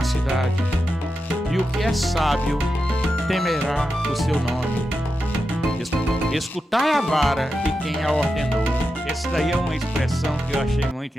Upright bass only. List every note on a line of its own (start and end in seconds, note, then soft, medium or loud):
0.00 0.24 B1 medium
0.29 0.70 F#2 medium
0.73 1.40 E2 medium
1.45 1.85 B1 medium
1.88 2.55 F1 medium
2.60 3.01 C2 medium
3.04 3.71 D2 medium
3.76 4.16 A1 medium
4.19 4.86 E1 medium
4.91 5.32 B1 medium
5.35 5.62 A1 medium
5.63 5.74 A1 loud
5.92 6.03 A1 medium
6.07 6.18 A1 medium
6.21 6.32 A1 loud
7.22 7.62 E2 medium
7.65 8.32 E2 medium
8.37 8.78 B1 medium
8.80 9.47 D2 medium
9.52 9.93 A1 medium
9.95 10.62 E1 medium
10.67 10.91 B1 medium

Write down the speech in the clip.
a cidade, e o que é sábio temerá o seu nome. Escutai a vara e quem a ordenou. Essa daí é uma expressão que eu achei muito